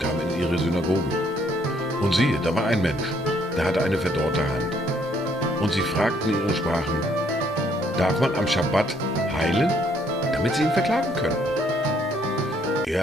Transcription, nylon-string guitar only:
0.04 0.55 C3 medium
0.04 0.39 A#3 medium
0.04 0.40 E4 soft
0.04 0.40 G4 medium
0.42 0.79 A#3 medium
0.42 0.79 E4 soft
0.42 0.79 G4 medium
0.58 1.09 G3 medium
0.83 1.08 A#3 medium
0.83 1.09 E4 medium
0.83 1.09 G4 medium
1.11 1.62 F3 medium
1.11 1.34 A3 soft
1.11 1.34 C4 soft
1.11 1.34 E4 medium
1.37 1.74 A3 soft
1.37 1.74 C4 soft
1.37 1.74 E4 medium
1.65 2.16 C3 medium
1.79 2.15 A3 medium
1.79 2.15 C4 medium
1.79 2.15 E4 medium
2.19 2.70 F3 medium
2.19 2.55 A3 soft
2.19 2.55 C4 medium
2.57 2.94 A3 soft
2.57 2.94 C4 medium
2.57 2.94 E4 medium
2.72 3.23 C3 medium
2.99 3.34 A3 medium
2.99 3.34 C4 medium
2.99 3.34 E4 medium
3.26 3.77 F3 medium
3.53 3.89 C4 medium
3.53 3.89 E4 soft
3.80 4.31 C3 medium
3.94 4.30 A3 medium
3.94 4.30 C4 medium
3.94 4.30 E4 medium
4.33 4.85 F3 medium
4.33 4.69 A3 soft
4.33 4.70 C4 medium
4.33 4.70 E4 soft
4.72 5.09 A3 medium
4.72 5.09 C4 soft
4.72 5.09 E4 medium
4.87 5.38 C3 medium
5.12 5.30 A3 medium
5.12 5.31 C4 medium
5.12 5.31 E4 medium
5.41 5.92 D3 medium
5.41 5.66 F3 medium
5.41 5.66 C4 medium
5.41 5.67 E4 medium
5.79 6.16 F3 medium
5.79 6.16 C4 medium
5.79 6.16 E4 medium
5.95 6.46 A2 medium
6.21 6.37 F3 medium
6.21 6.37 C4 medium
6.21 6.38 E4 medium
6.49 7.00 D3 medium
6.49 6.74 F3 medium
6.49 6.74 C4 medium
6.49 6.74 E4 medium
6.87 7.24 F3 medium
6.87 7.24 C4 medium
6.87 7.24 E4 medium
7.03 7.53 A2 medium
7.28 7.44 F3 medium
7.28 7.44 C4 medium
7.28 7.45 E4 medium
7.56 8.07 G2 medium
7.56 7.92 F3 medium
7.56 7.92 A#3 medium
7.56 7.92 D4 medium
7.95 8.31 F3 medium
7.95 8.31 A#3 medium
7.95 8.32 D4 medium
8.10 8.60 D3 medium
8.35 8.58 F3 medium
8.35 8.58 A#3 medium
8.35 8.58 D4 medium
8.64 9.14 C3 medium
8.64 8.88 G3 medium
8.64 8.89 A#3 medium
8.64 8.89 E4 medium
9.02 9.38 G3 medium
9.02 9.38 A#3 medium
9.02 9.38 E4 medium
9.15 9.67 G2 medium
9.41 9.65 G3 medium
9.41 9.65 A#3 medium
9.41 9.65 E4 medium
9.69 10.21 F3 medium
9.69 10.06 C4 medium
9.69 10.06 E4 medium
9.69 10.06 A4 medium
10.07 10.31 C4 medium
10.07 10.31 E4 medium
10.07 10.32 A4 medium
10.24 10.74 C3 medium
10.38 10.73 C4 medium
10.38 10.73 E4 medium
10.38 10.74 A4 medium
10.77 11.28 F3 medium
10.77 11.02 C4 medium
10.77 11.02 E4 medium
10.77 11.02 A4 medium
11.16 11.52 C4 medium
11.16 11.53 E4 medium
11.16 11.53 A4 medium
11.31 11.82 C3 medium
11.57 11.80 C4 medium
11.57 11.80 E4 medium
11.57 11.80 A4 medium
11.85 12.36 A2 medium
11.85 12.10 G3 medium
11.85 12.10 C4 medium
11.85 12.10 D#4 medium
12.23 12.60 G3 medium
12.23 12.60 C4 medium
12.23 12.60 D#4 medium
12.38 12.85 A2 medium
12.64 12.85 G3 medium
12.64 12.85 C4 medium
12.64 12.85 D#4 medium

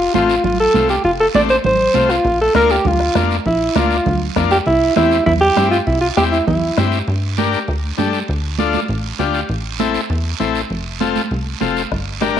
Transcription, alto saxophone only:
0.00 0.12 F4 medium
0.15 0.43 F4 medium
0.45 0.59 F4 medium
0.60 0.88 A4 loud
0.90 1.04 G4 medium
1.05 1.12 F4 loud
1.20 1.27 A4 medium
1.35 1.42 D5 loud
1.50 1.57 C5 loud
1.66 2.12 C5 loud
2.11 2.41 F4 medium
2.41 2.55 A4 medium
2.56 2.73 A#4 loud
2.71 2.89 G4 medium
2.87 3.32 F4 medium
3.47 3.78 E4 medium
3.76 4.21 F4 medium
4.51 4.58 G4 medium
4.67 4.95 E4 loud
4.96 5.25 E4 medium
5.26 5.33 E4 medium
5.41 5.69 G4 loud
5.71 5.78 F4 medium
5.87 6.00 E4 medium
6.01 6.08 F4 medium
6.17 6.24 G4 medium
6.32 6.46 E4 medium
6.47 6.89 E4 medium

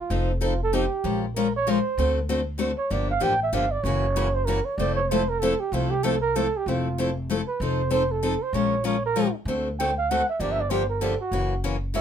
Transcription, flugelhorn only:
0.00 0.30 F4 medium
0.43 0.60 F4 medium
0.63 0.76 A4 medium
0.74 1.24 G4 medium
1.35 1.53 A#4 medium
1.56 1.71 C#5 loud
1.69 2.18 C5 medium
2.78 2.93 C#5 medium
2.92 3.10 D5 medium
3.11 3.25 F5 loud
3.23 3.42 G5 loud
3.43 3.55 E5 medium
3.53 3.73 F5 medium
3.71 3.84 D5 medium
3.83 4.36 C#5 medium
4.34 4.47 C5 medium
4.45 4.66 A#4 medium
4.65 4.79 C#5 medium
4.78 4.95 D5 loud
4.95 5.10 C#5 medium
5.09 5.30 C5 medium
5.29 5.41 A#4 medium
5.39 5.61 A4 medium
5.60 5.75 G4 medium
5.73 5.92 F4 medium
5.90 6.05 G4 medium
6.03 6.21 A4 medium
6.22 6.37 A#4 loud
6.36 6.59 A4 medium
6.57 6.70 G4 medium
6.68 7.17 F4 medium
7.48 7.64 B4 medium
7.62 7.92 C5 medium
7.93 8.13 C5 medium
8.11 8.44 A4 medium
8.42 8.56 C5 medium
8.54 8.85 C#5 medium
8.86 9.03 C#5 medium
9.06 9.34 A#4 medium
9.79 9.96 G5 medium
9.98 10.12 F5 medium
10.10 10.29 F#5 medium
10.30 10.42 E5 medium
10.40 10.53 D5 medium
10.51 10.62 E5 loud
10.61 10.71 D5 medium
10.70 10.89 C5 medium
10.89 11.03 A#4 medium
11.01 11.20 A4 medium
11.21 11.62 F#4 medium
11.95 12.00 E5 medium

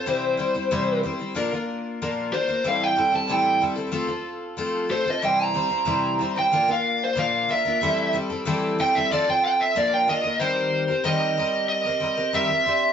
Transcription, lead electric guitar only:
0.00 1.00 C5 loud
2.33 2.64 C5 medium
2.68 2.83 F5 medium
2.83 3.14 G5 loud
3.16 3.32 A5 medium
3.32 3.62 G5 medium
4.91 5.07 C5 loud
5.10 5.24 D#5 medium
5.25 5.43 G5 medium
5.43 6.35 A#5 medium
6.39 6.69 G5 medium
6.72 7.02 F5 medium
7.04 7.18 C5 medium
7.19 7.49 F5 medium
7.51 8.13 E5 medium
8.81 8.96 G5 medium
8.95 9.11 E5 medium
9.12 9.27 D5 medium
9.30 9.44 G5 medium
9.45 9.60 G5 loud
9.60 9.77 E5 medium
9.77 9.92 D5 medium
9.94 10.08 G5 medium
10.09 10.40 D#5 medium
10.40 11.06 C5 medium
11.05 11.68 D#5 medium
11.69 12.35 D#5 loud
12.35 12.93 E5 loud

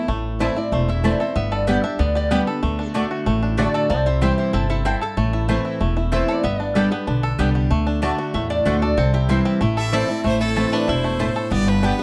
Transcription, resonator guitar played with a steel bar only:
0.41 0.56 E5 medium
0.57 0.72 D5 medium
0.73 0.88 C5 medium
0.89 1.04 E5 medium
1.05 1.20 D5 medium
1.21 1.36 C5 medium
1.36 1.51 E5 loud
1.52 1.66 D5 medium
1.67 1.83 D5 medium
1.84 1.99 E5 medium
1.99 2.15 D5 medium
2.16 2.31 D5 medium
2.31 2.93 B4 loud
3.57 3.73 A4 medium
3.57 3.73 D5 loud
3.74 3.88 A4 medium
3.74 3.89 D5 medium
3.90 4.05 A4 medium
3.90 4.06 D5 loud
4.06 4.21 G4 medium
4.06 4.21 C5 medium
4.22 4.37 G4 medium
4.22 4.38 C5 medium
4.39 4.53 G4 medium
4.39 4.54 C5 medium
4.53 4.68 E4 medium
4.53 4.69 A4 loud
4.69 4.84 E4 medium
4.69 4.84 A4 medium
4.85 5.00 E4 medium
4.85 5.01 A4 medium
5.02 5.94 A4 medium
6.13 6.28 E5 loud
6.28 6.44 D5 loud
6.44 6.60 E5 medium
6.60 6.75 D5 medium
6.76 6.91 A4 medium
6.92 7.23 B4 medium
8.03 8.18 A5 medium
8.34 8.50 E5 medium
8.50 8.65 D5 loud
8.66 8.82 C5 medium
8.82 8.97 D5 medium
8.97 9.13 A4 loud
9.14 9.29 G4 loud
9.29 9.45 E4 medium
9.45 9.60 G4 medium
9.62 10.23 E4 loud
9.79 9.94 G4 medium
9.94 10.25 A4 medium
10.26 10.40 E4 medium
10.41 10.73 C4 medium
10.73 10.89 D4 medium
10.89 11.52 E4 medium
11.52 11.68 G4 medium
11.68 12.03 D4 medium

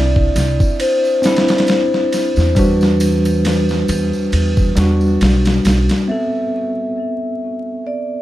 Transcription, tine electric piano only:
0.00 1.19 C4 medium
0.00 1.20 D4 medium
0.00 1.21 E4 medium
1.22 2.51 C4 medium
1.22 2.52 D4 medium
1.26 2.53 E4 medium
2.55 4.71 G3 medium
2.55 4.73 D4 medium
2.59 4.73 F#4 medium
4.75 6.04 G3 medium
4.75 6.05 D4 medium
4.80 6.06 F#4 medium
6.08 8.22 B3 medium
6.08 8.22 C4 medium
6.08 8.22 A4 medium

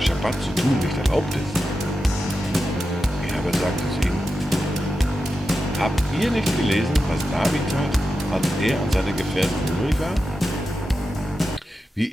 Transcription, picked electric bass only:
0.06 0.27 G1 loud
0.31 0.52 G1 medium
0.56 0.77 G1 medium
0.80 1.01 G1 medium
1.06 1.47 G1 medium
1.54 1.75 G1 medium
1.79 2.00 G1 medium
2.05 2.25 G1 medium
2.28 2.49 G1 medium
2.52 2.74 G1 medium
2.77 2.98 F2 medium
3.04 3.24 G1 medium
3.28 3.48 G1 medium
3.53 3.73 G1 medium
3.77 3.97 G1 loud
4.02 4.23 G1 medium
4.25 4.46 G1 medium
4.51 4.71 G1 medium
4.75 4.96 G1 medium
5.01 5.41 G1 loud
5.48 5.69 G1 loud
5.73 5.94 G1 loud
5.98 6.19 G1 medium
6.23 6.43 G1 medium
6.47 6.68 G1 medium
6.71 6.92 F2 medium
6.95 7.16 G1 medium
7.20 7.41 G1 loud
7.45 7.66 G1 loud
7.68 7.90 G1 loud
7.94 8.15 G1 loud
8.17 8.38 G1 medium
8.41 8.63 G1 medium
8.66 8.88 G1 medium
8.93 9.34 G1 loud
9.41 9.62 G1 loud
9.66 9.87 G1 medium
9.91 10.10 G1 medium
10.16 10.35 G1 medium
10.41 10.59 G1 medium
10.65 10.84 G1 medium
10.90 11.09 G1 medium
11.15 11.34 G1 medium
11.40 11.57 G1 medium

